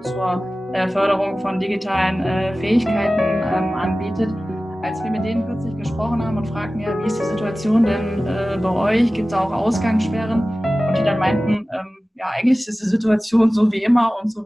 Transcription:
<<
  \new Staff \with { instrumentName = "Grand piano" } { \time 3/4 \key dis \phrygian \tempo 4 = 95 <fis' b'>2~ <fis' b'>8 r8 | r4. e''16 dis''16 cis''8 <dis' fis'>8~ | <dis' fis'>4 r8 gis''16 fis''16 e''16 cis''8. | r4. gis'16 ais'16 cis''4 |
<gis' b'>2~ <gis' b'>8 r8 | r4. e''16 dis''16 cis''8 <dis' b'>8 | }
  \new Staff \with { instrumentName = "Grand piano" } { \clef bass \time 3/4 \key dis \phrygian b,8 fis8 b8 dis'8 b4 | e,8 b,8 e8 gis8 e4 | fis,8 dis8 fis8 dis8 fis,8 cis8 | dis,8 ais,8 dis8 fis8 dis4 |
e,8 b,8 e8 gis8 e4 | fis,8 dis8 fis,8 cis8 e8 ais,8 | }
>>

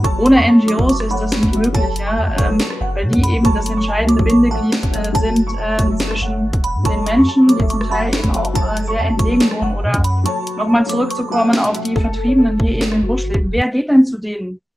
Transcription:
<<
  \new Staff \with { instrumentName = "Synth bell" } { \time 4/4 \key fis \minor \tempo 4 = 141 cis'''4. d'''8 cis'''8 b''4. | a''4. cis'''8 r4. b''8 | cis'''4. d'''8 cis'''8 a''4. | a''4. cis'''8 r4. b''8 |
cis'''4. d'''8 cis'''8 b''4. | a''4. cis'''8 r4. b''8 | cis'''4. d'''8 cis'''8 a''4. | r1 | }
  \new Staff \with { instrumentName = "Grand piano" } { \time 4/4 \key fis \minor a''8. cis'''16 a''4. fis''4. | a''8. cis'''16 a''4. fis''4. | a''8. cis'''16 a''4. fis''4. | a''8. cis'''16 a''4. fis''4. |
a''8. cis'''16 a''4. fis''4. | a''8. cis'''16 a''4. fis''4. | a''8. cis'''16 a''4. fis''4. | a'8. cis''16 a'4. fis'4. | }
  \new Staff \with { instrumentName = "Felt piano" } { \time 4/4 \key fis \minor <fis fis' a' cis''>4~ <fis fis' a' cis''>16 r16 <fis fis' a' cis''>16 <fis fis' a' e''>8 r16 <fis fis' a' cis''>8. r16 <fis fis' a' e''>8 | <fis fis' a' cis''>4~ <fis fis' a' cis''>16 r16 <fis fis' a' cis''>16 <fis fis' a' b'>4. r8. | <fis fis' a' cis''>4~ <fis fis' a' cis''>16 r16 <fis fis' a' cis''>16 <fis fis' a' cis''>8 r16 <fis fis' a' e''>8. r16 <fis fis' a' e''>8 | <fis fis' a' cis''>4~ <fis fis' a' cis''>16 r16 <fis fis' a' cis''>16 <fis fis' a' e''>4. r8. |
<fis fis' a' cis''>4~ <fis fis' a' cis''>16 r16 <fis fis' a' cis''>16 <fis fis' a' e''>8 r16 <fis fis' a' cis''>8. r16 <fis fis' a' e''>8 | <fis fis' a' cis''>4~ <fis fis' a' cis''>16 r16 <fis fis' a' cis''>16 <fis fis' a' b'>4. r8. | <fis fis' a' cis''>4~ <fis fis' a' cis''>16 r16 <fis fis' a' cis''>16 <fis fis' a' cis''>8 r16 <fis fis' a' e''>8. r16 <fis fis' a' e''>8 | r1 | }
  \new Staff \with { instrumentName = "808-style bass" } { \clef bass \time 4/4 \key fis \minor fis,,8. fis,16 r8. fis,,4. fis,,8. | fis,,4 fis,16 fis,,16 fis,,8 r8 fis,,8 cis16 fis,8 a,,16 | fis,,4~ fis,,16 cis,8 a,,4 r8 fis,,8. | fis,,4 e,,16 fis,,16 fis,,4 fis,,8 gis,,16 e,,8 a,16 |
fis,,8. fis,16 r8. fis,,4. fis,,8. | fis,,4 fis,16 fis,,16 fis,,8 r8 fis,,8 cis16 fis,8. | r1 | fis,,4 e,,16 fis,,16 fis,,4 fis,,8 gis,,16 e,,8 a,16 | }
  \new DrumStaff \with { instrumentName = "Drums" } \drummode { \time 4/4 <hh bd>8 hh8 r8 hh16 bd16 hh16 ss8. <hh sn>16 <hh bd>16 hh16 hh16 | <hh bd>8 hh8 r8 <hh bd>8 <hh sn>16 ss8. r16 <hh bd>16 hh8 | <hh bd>8 hh8 r8 hh16 bd16 hh4 <hh sn>16 <hh bd>16 hh16 hh16 | <hh bd>8 hh8 r8 <hh bd>8 <hh sn>16 ss8. r16 <hh bd>16 hh8 |
<hh bd>8 hh8 r8 hh16 bd16 hh16 ss8. <hh sn>16 <hh bd>16 hh16 hh16 | <hh bd>8 hh8 r8 <hh bd>8 <hh sn>16 ss8. r16 <hh bd>16 hh8 | hh8 hh8 r8 hh8 hh4 <hh sn>16 hh16 hh16 hh16 | bd4 r8 bd8 sn16 ss8. r16 bd8. | }
>>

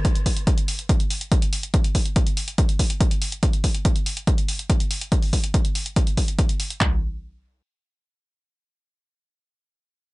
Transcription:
\new DrumStaff \with { instrumentName = "Drums" } \drummode { \time 4/4 \tempo 4 = 142 <hh bd>16 hh16 <hho bd>16 hh16 <hh bd>16 hh16 hho16 hh16 <hh bd>16 hh16 hho16 hh16 <hh bd>16 hh16 hho16 hh16 | <hh bd>16 hh16 <hho bd>16 hh16 <hh bd>16 hh16 hho16 hh16 <hh bd>16 hh16 <hho bd>16 hh16 <hh bd>16 hh16 hho16 hh16 | <hh bd>16 hh16 <hho bd>16 hh16 <hh bd>16 hh16 hho16 hh16 <hh bd>16 hh16 hho16 hh16 <hh bd>16 hh16 hho16 hh16 | <hh bd>16 hho16 <hho bd>16 hh16 <hh bd>16 hh16 hho16 hh16 <hh bd>16 hh16 <hho bd>16 hh16 <hh bd>16 hh16 hho16 hh16 |
<hc bd tomfh>4 r4 r4 r4 | r4 r4 r4 r4 | }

